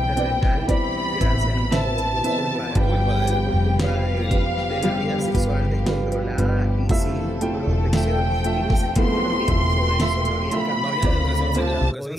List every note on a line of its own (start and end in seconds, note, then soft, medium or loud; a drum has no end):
0.00 1.16 B1 medium
0.00 0.13 G2 medium
0.00 2.72 E3 medium
0.00 0.68 G3 medium
0.00 0.69 B3 medium
0.00 0.17 C4 medium
0.00 0.68 E4 medium
0.00 2.72 E4 medium
0.00 0.69 G4 medium
0.00 0.17 B4 medium
0.00 6.86 B4 medium
0.00 1.21 E5 loud
0.00 0.66 G5 medium
0.00 2.78 G5 soft
0.00 2.77 C6 soft
0.00 impact medium
0.17 0.66 C4 medium
0.17 0.66 B4 medium
0.17 0.67 D5 medium
0.17 closed hi-hat medium
0.43 kick medium
0.43 snare soft
0.68 1.21 G3 medium
0.68 1.21 B3 medium
0.68 1.17 C4 medium
0.68 1.20 E4 medium
0.68 1.19 G4 medium
0.68 1.18 B4 medium
0.68 1.18 D5 medium
0.68 1.73 B5 loud
0.68 kick medium
0.68 closed hi-hat medium
1.20 2.20 A1 medium
1.20 2.25 B3 soft
1.20 1.69 C4 medium
1.20 2.23 E4 soft
1.20 2.23 G4 soft
1.20 1.70 B4 medium
1.20 1.70 E5 medium
1.20 kick medium
1.20 closed hi-hat medium
1.71 2.21 C4 medium
1.71 2.21 B4 medium
1.71 2.21 E5 medium
1.71 2.77 A5 loud
1.71 snare loud
1.71 closed hi-hat medium
1.98 closed hi-hat soft
2.23 2.75 B3 soft
2.23 2.73 C4 medium
2.23 2.76 E4 soft
2.23 2.75 G4 medium
2.23 2.73 B4 medium
2.23 2.74 E5 medium
2.23 closed hi-hat medium
2.75 3.49 G1 medium
2.75 3.79 G2 medium
2.75 4.27 G2 medium
2.75 4.27 D3 medium
2.75 3.79 D3 medium
2.75 3.78 F3 medium
2.75 6.86 F3 medium
2.75 3.24 G3 medium
2.75 3.79 G3 medium
2.75 3.79 B3 medium
2.75 3.25 F4 medium
2.75 3.80 G4 medium
2.75 6.86 G4 medium
2.75 3.25 B4 loud
2.75 3.76 G5 loud
2.75 kick loud
2.75 closed hi-hat medium
3.27 3.77 G3 medium
3.27 3.77 F4 medium
3.27 3.77 B4 medium
3.27 closed hi-hat medium
3.53 5.30 F1 medium
3.79 4.83 F3 medium
3.79 4.28 G3 medium
3.79 4.82 G3 medium
3.79 4.83 B3 medium
3.79 4.28 F4 medium
3.79 4.83 G4 medium
3.79 4.29 B4 medium
3.79 5.87 F5 medium
3.79 snare loud
3.79 closed hi-hat medium
4.31 4.80 G3 medium
4.31 4.80 F4 medium
4.31 4.81 B4 medium
4.31 kick medium
4.31 closed hi-hat medium
4.58 snare soft
4.83 5.34 G2 medium
4.83 5.34 D3 medium
4.83 5.35 F3 medium
4.83 5.32 G3 medium
4.83 5.35 G3 medium
4.83 5.34 B3 medium
4.83 5.32 F4 medium
4.83 5.33 G4 medium
4.83 5.32 G4 medium
4.83 closed hi-hat medium
5.34 6.34 G1 medium
5.34 6.39 F3 soft
5.34 5.83 G3 medium
5.34 6.38 G3 soft
5.34 6.37 B3 soft
5.34 5.84 F4 medium
5.34 6.36 G4 medium
5.34 5.84 B4 medium
5.34 kick medium
5.34 closed hi-hat medium
5.86 6.35 G3 loud
5.86 6.35 F4 loud
5.86 6.36 B4 loud
5.86 snare loud
5.86 closed hi-hat medium
6.12 closed hi-hat soft
6.37 6.89 G1 medium
6.37 6.88 F3 soft
6.37 6.87 G3 medium
6.37 6.90 G3 soft
6.37 6.90 B3 medium
6.37 6.87 F4 medium
6.37 6.89 G4 medium
6.37 6.87 B4 medium
6.37 closed hi-hat medium
6.89 7.63 F1 medium
6.89 8.41 C3 medium
6.89 7.41 F3 medium
6.89 10.99 F3 medium
6.89 7.39 A3 loud
6.89 11.00 A3 medium
6.89 7.42 A3 medium
6.89 7.41 C4 medium
6.89 7.40 E4 medium
6.89 7.39 F4 medium
6.89 8.95 A4 medium
6.89 7.39 E5 loud
6.89 kick loud
6.89 closed hi-hat medium
7.41 7.90 A3 medium
7.41 7.93 A3 soft
7.41 7.93 C4 soft
7.41 7.93 E4 soft
7.41 7.90 F4 medium
7.41 7.91 G5 medium
7.41 closed hi-hat medium
7.67 9.44 E1 loud
7.93 8.96 F3 medium
7.93 8.42 A3 medium
7.93 8.96 A3 medium
7.93 8.97 C4 medium
7.93 8.97 E4 medium
7.93 8.42 F4 medium
7.93 8.43 E5 medium
7.93 8.93 G5 medium
7.93 snare loud
7.93 closed hi-hat medium
8.44 8.94 A3 medium
8.44 8.94 F4 medium
8.44 8.94 E5 medium
8.44 closed hi-hat medium
8.70 kick medium
8.70 snare soft
8.96 9.48 F3 medium
8.96 9.46 A3 medium
8.96 9.48 A3 medium
8.96 9.46 B3 medium
8.96 9.48 C4 medium
8.96 9.47 E4 medium
8.96 9.46 F4 medium
8.96 11.01 G4 medium
8.96 10.53 C6 loud
8.96 kick medium
8.96 closed hi-hat medium
9.48 10.48 E1 medium
9.48 9.97 A3 medium
9.48 10.53 A3 soft
9.48 10.52 C4 soft
9.48 10.50 E4 soft
9.48 9.97 F4 medium
9.48 9.98 E5 medium
9.48 kick medium
9.48 closed hi-hat medium
10.00 10.49 A3 medium
10.00 10.49 F4 medium
10.00 10.50 E5 medium
10.00 snare loud
10.00 closed hi-hat medium
10.25 closed hi-hat soft
10.51 11.01 A3 medium
10.51 11.03 A3 soft
10.51 11.03 C4 soft
10.51 11.03 E4 soft
10.51 11.01 F4 medium
10.51 11.01 E5 medium
10.51 11.56 B5 loud
10.51 closed hi-hat medium
11.03 11.77 D2 medium
11.03 11.94 A2 medium
11.03 11.94 D3 medium
11.03 11.55 D3 medium
11.03 11.55 A3 medium
11.03 11.94 C4 medium
11.03 11.53 C4 medium
11.03 11.54 C4 medium
11.03 11.94 F4 medium
11.03 11.53 F4 medium
11.03 11.53 D5 loud
11.03 kick loud
11.03 closed hi-hat medium
11.54 11.94 A3 soft
11.54 11.94 C4 medium
11.54 11.94 C4 soft
11.54 11.94 F4 soft
11.54 11.94 F4 medium
11.54 11.94 C5 medium
11.54 11.94 A5 loud
11.54 closed hi-hat medium
11.81 11.94 C2 medium